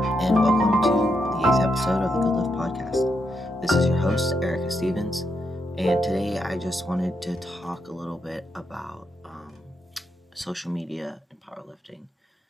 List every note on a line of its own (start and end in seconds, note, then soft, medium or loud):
0.00 1.40 C2 medium
0.00 0.32 C5 medium
0.00 0.32 A5 soft
0.00 0.35 C6 medium
0.29 1.21 A3 soft
0.36 0.49 D6 soft
0.48 0.61 C6 medium
0.60 0.73 A#5 medium
0.73 0.86 C6 medium
0.83 1.42 C4 soft
0.83 1.42 F4 soft
0.83 1.41 D5 soft
0.83 1.45 D6 medium
1.44 3.67 C2 soft
1.44 3.67 E5 soft
1.44 3.67 C6 soft
1.44 3.70 E6 medium
2.14 3.41 A#3 soft
2.93 3.67 C4 soft
2.93 3.67 G4 soft
3.69 7.33 F2 soft
3.69 7.33 C3 soft
3.69 7.31 F6 soft
5.84 9.46 A4 soft
5.84 9.47 C5 soft
5.88 9.50 F5 soft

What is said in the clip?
and welcome to the eighth episode of the Good Lift Podcast. This is your host, Erica Stevens, and today I just wanted to talk a little bit about um, social media and powerlifting.